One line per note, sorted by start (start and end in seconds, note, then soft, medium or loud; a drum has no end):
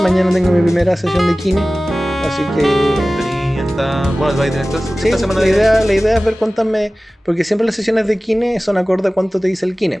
0.00 0.13 D#4 medium
0.08 0.43 F2 medium
0.08 0.33 F4 medium
0.08 hi-hat pedal medium
0.08 ride medium
0.31 snare medium
0.31 ride medium
0.43 0.79 G2 medium
0.43 0.65 G3 medium
0.43 0.65 C4 medium
0.43 0.65 F4 medium
0.43 0.65 G#4 medium
0.43 hi-hat pedal soft
0.67 snare soft
0.67 ride soft
0.79 1.15 G#2 medium
0.79 ride soft
1.07 1.17 G4 medium
1.15 1.51 F2 medium
1.15 ride medium
1.19 1.33 G#4 medium
1.39 snare soft
1.51 1.87 D#2 medium
1.51 1.73 F3 medium
1.51 1.73 A#3 soft
1.51 1.74 D#4 soft
1.51 1.74 G4 medium
1.51 hi-hat pedal soft
1.51 ride medium
1.57 1.93 D#4 medium
1.75 ride soft
1.87 2.23 C#2 medium
1.87 2.09 F3 medium
1.87 2.09 A#3 soft
1.87 2.10 D#4 medium
1.87 2.10 G4 medium
1.87 ride soft
1.91 2.50 C#4 medium
2.23 2.59 F2 medium
2.23 hi-hat pedal medium
2.23 ride medium
2.47 2.94 D#3 medium
2.47 2.94 G#3 medium
2.47 2.94 C#4 medium
2.47 2.94 F4 medium
2.60 2.95 D#2 medium
2.60 hi-hat pedal medium
2.60 ride medium
2.64 3.01 G4 loud
2.84 ride soft
2.96 3.19 C#2 medium
2.96 3.17 D#3 medium
2.96 3.18 G#3 soft
2.96 3.18 C#4 soft
2.96 3.18 F4 medium
2.96 3.58 F4 medium
2.96 ride medium
3.20 muted upright bass stroke soft
3.20 snare soft
3.32 3.68 C2 medium
3.32 ride medium
3.55 3.96 F3 medium
3.55 4.02 A#3 medium
3.55 4.03 D#4 medium
3.55 4.03 G#4 medium
3.68 4.04 D#2 medium
3.68 hi-hat pedal medium
3.68 ride medium
3.92 6.14 F2 medium
3.92 ride soft
3.98 6.17 F3 medium
4.04 6.16 F1 medium
4.04 6.20 A3 medium
4.04 kick medium
4.04 crash medium
4.10 6.23 E4 soft
4.17 6.27 G4 medium
4.28 snare soft
4.35 snare soft
4.40 6.16 C5 soft
4.40 snare soft
4.48 6.20 E5 soft
4.48 snare soft
4.56 6.24 G5 soft
4.62 6.28 C6 soft
4.62 snare soft
4.69 snare soft
4.75 6.34 E6 soft
4.75 snare soft
4.85 6.39 G6 soft
4.85 snare medium
4.96 6.45 C7 soft
4.96 snare medium
5.04 snare soft
5.10 snare medium
5.18 snare medium
5.29 snare medium
5.39 snare medium
5.45 snare medium
5.51 snare medium
5.62 snare medium
5.73 snare medium
5.79 snare medium
5.85 snare medium
5.96 snare medium
6.16 kick loud
6.16 crash medium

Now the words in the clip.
Mañana tengo mi primera sesión de kine. Así que. Tenía esta. Bueno, te vas a tener esta, Sí, esta semana la, de. idea, la idea es ver cuántas me. Porque siempre las sesiones de kine son acorde a cuánto te dice el kine.